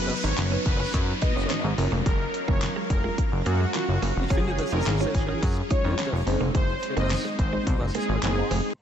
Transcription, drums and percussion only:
0.10 closed hi-hat
0.38 snare, clap, closed hi-hat
0.66 kick, closed hi-hat
0.94 kick, closed hi-hat
1.22 kick, closed hi-hat
1.50 snare, clap, closed hi-hat
1.78 open hi-hat
2.06 kick, closed hi-hat
2.34 closed hi-hat
2.48 kick
2.62 snare, clap, closed hi-hat
2.90 kick, closed hi-hat
3.18 kick, closed hi-hat
3.46 closed hi-hat
3.74 snare, clap, closed hi-hat
4.03 open hi-hat
4.30 kick, closed hi-hat
4.59 closed hi-hat
4.87 snare, clap, closed hi-hat
5.15 kick, closed hi-hat
5.43 kick, closed hi-hat
5.70 kick, closed hi-hat
5.99 snare, clap, closed hi-hat
6.27 open hi-hat
6.55 kick, closed hi-hat
6.83 closed hi-hat
6.97 closed hi-hat
7.11 snare, clap, closed hi-hat
7.39 kick, closed hi-hat
7.67 kick, closed hi-hat
7.95 closed hi-hat
8.23 snare, clap, closed hi-hat
8.51 open hi-hat

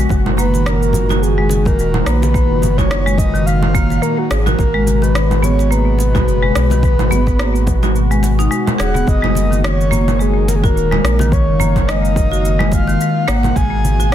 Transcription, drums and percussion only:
0.09 kick, high conga, shaker
0.26 low conga
0.37 high conga, shaker
0.54 muted conga, shaker
0.66 cross-stick, shaker
0.83 shaker
0.93 low conga, shaker
1.09 muted conga, low conga, shaker
1.23 shaker
1.49 muted conga, shaker
1.65 kick, low conga, shaker
1.79 shaker
1.94 low conga
2.06 cross-stick, shaker
2.22 muted conga, high conga, shaker
2.34 kick, high conga, shaker
2.62 high conga, low conga, shaker
2.78 kick, muted conga, low conga, shaker
2.91 cross-stick, shaker
3.07 shaker
3.18 kick, low conga, shaker
3.35 muted conga, shaker
3.47 shaker
3.63 low conga
3.75 kick, muted conga, shaker
3.90 muted conga, shaker
4.03 shaker
4.31 cross-stick, muted conga, shaker
4.46 high conga, low conga, shaker
4.59 kick, high conga, shaker
4.87 high conga, shaker
5.02 muted conga, shaker
5.15 cross-stick, shaker
5.31 low conga, shaker
5.43 low conga, shaker
5.59 muted conga, shaker
5.72 shaker
5.99 muted conga, shaker
6.15 kick, low conga, shaker
6.28 shaker
6.55 cross-stick, shaker
6.70 muted conga, high conga, shaker
6.83 kick, high conga, shaker
6.99 low conga, shaker
7.10 high conga, low conga, shaker
7.27 kick, muted conga, shaker
7.39 cross-stick, shaker
7.55 shaker
7.67 kick, low conga, shaker
7.83 muted conga, low conga, shaker
7.96 shaker
8.11 shaker
8.23 muted conga, shaker
8.39 muted conga, shaker
8.52 shaker
8.67 low conga, shaker
8.80 cross-stick, muted conga, shaker
8.95 high conga, shaker
9.07 kick, high conga, shaker
9.24 low conga
9.35 high conga, shaker
9.52 muted conga, shaker
9.64 cross-stick, shaker
9.81 shaker
9.92 low conga, shaker
10.08 muted conga, low conga, shaker
10.21 shaker
10.48 muted conga, shaker
10.64 kick, low conga, shaker
10.77 shaker
10.92 low conga
11.05 cross-stick, shaker
11.19 muted conga, high conga, shaker
11.32 kick, high conga, shaker
11.60 high conga, low conga, shaker
11.76 kick, muted conga, low conga, shaker
11.89 cross-stick, shaker
12.05 shaker
12.16 kick, low conga, shaker
12.31 muted conga, shaker
12.45 shaker
12.60 low conga
12.71 kick, muted conga, shaker
12.87 muted conga, shaker
13.01 shaker
13.28 cross-stick, muted conga, shaker
13.43 high conga, low conga, shaker
13.56 kick, high conga, shaker
13.85 high conga, shaker
14.00 muted conga, shaker

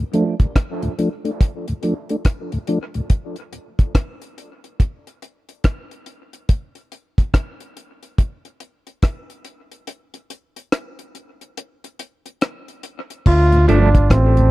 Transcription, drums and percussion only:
0.13 closed hi-hat
0.40 kick, closed hi-hat
0.56 kick, cross-stick, closed hi-hat
0.82 closed hi-hat
0.99 closed hi-hat
1.25 closed hi-hat
1.41 kick, closed hi-hat
1.68 closed hi-hat
1.83 closed hi-hat
2.09 closed hi-hat
2.25 kick, cross-stick, closed hi-hat
2.52 closed hi-hat
2.67 closed hi-hat
2.94 closed hi-hat
3.10 kick, closed hi-hat
3.36 closed hi-hat
3.53 closed hi-hat
3.79 kick, closed hi-hat
3.95 kick, cross-stick, closed hi-hat
4.22 closed hi-hat
4.38 closed hi-hat
4.64 closed hi-hat
4.80 kick, closed hi-hat
5.07 closed hi-hat
5.22 closed hi-hat
5.49 closed hi-hat
5.64 kick, cross-stick, closed hi-hat
5.91 closed hi-hat
6.06 closed hi-hat
6.33 closed hi-hat
6.49 kick, closed hi-hat
6.75 closed hi-hat
6.92 closed hi-hat
7.18 kick, closed hi-hat
7.34 kick, cross-stick, closed hi-hat
7.60 closed hi-hat
7.77 closed hi-hat
8.03 closed hi-hat
8.18 kick, closed hi-hat
8.45 closed hi-hat
8.60 closed hi-hat
8.87 closed hi-hat
9.02 kick, cross-stick, closed hi-hat
9.30 closed hi-hat
9.45 closed hi-hat
9.72 closed hi-hat
9.87 closed hi-hat
10.14 closed hi-hat
10.30 closed hi-hat
10.56 closed hi-hat
10.72 cross-stick, closed hi-hat
10.99 closed hi-hat
11.15 closed hi-hat
11.41 closed hi-hat
11.57 closed hi-hat
11.84 closed hi-hat
11.99 closed hi-hat
12.26 closed hi-hat
12.41 cross-stick, closed hi-hat
12.68 closed hi-hat
12.83 closed hi-hat
13.10 closed hi-hat
13.26 kick, crash
13.52 closed hi-hat
13.69 closed hi-hat
13.95 kick, closed hi-hat
14.10 kick, cross-stick, closed hi-hat
14.37 closed hi-hat

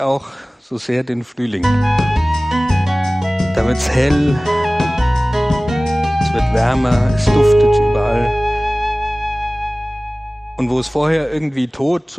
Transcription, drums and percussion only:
1.63 high conga, maracas
1.81 high conga, maracas
1.98 high conga, maracas
2.16 high conga, maracas
2.34 high conga, maracas
2.51 high conga, maracas
2.69 high conga, maracas
2.86 maracas
3.04 high conga, maracas
3.22 high conga, maracas
3.39 high conga, maracas
3.57 maracas
3.75 high conga, maracas
3.92 high conga, maracas
4.10 high conga, maracas
4.28 high conga, maracas
4.45 high conga, maracas
4.62 high conga, maracas
4.80 high conga, maracas
4.98 high conga, maracas
5.15 high conga, maracas
5.32 high conga, maracas
5.50 high conga, maracas
5.68 high conga, maracas
5.86 high conga, maracas
6.03 high conga, maracas
6.21 high conga, maracas
6.39 maracas
6.56 high conga, maracas
6.74 high conga, maracas
6.91 high conga, maracas
7.09 high conga, maracas
7.27 low conga, maracas

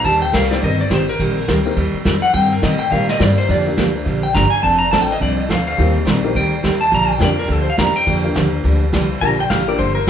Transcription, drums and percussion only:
0.04 kick, ride
0.33 kick, snare, hi-hat pedal, ride
0.44 snare
0.52 snare
0.62 kick, ride
0.90 kick, snare, hi-hat pedal, ride
1.08 ride
1.19 kick, ride
1.48 kick, snare, hi-hat pedal, ride
1.65 ride
1.76 kick, ride
2.05 kick, snare, hi-hat pedal, ride
2.23 ride
2.34 kick, ride
2.63 kick, snare, hi-hat pedal, ride
2.80 ride
2.92 kick, ride
3.09 snare
3.20 kick, snare, hi-hat pedal, ride
3.49 kick, ride
3.78 kick, snare, hi-hat pedal, ride
4.06 kick, ride
4.35 kick, snare, hi-hat pedal, ride
4.52 ride
4.64 kick, ride
4.92 kick, snare, hi-hat pedal, ride
5.10 ride
5.21 kick, ride
5.50 kick, snare, hi-hat pedal, ride
5.67 ride
5.79 kick, ride
6.07 kick, snare, hi-hat pedal, ride
6.35 kick, ride
6.64 kick, snare, hi-hat pedal, ride
6.81 ride
6.92 kick, ride
7.21 kick, snare, hi-hat pedal, ride
7.37 ride
7.49 kick, ride
7.78 kick, snare, hi-hat pedal, ride
7.96 ride
8.07 kick, ride
8.35 kick, snare, hi-hat pedal, ride
8.64 kick, ride
8.93 kick, snare, hi-hat pedal, ride
9.10 ride
9.22 kick, ride
9.50 kick, snare, hi-hat pedal, ride
9.68 ride
9.79 kick, ride

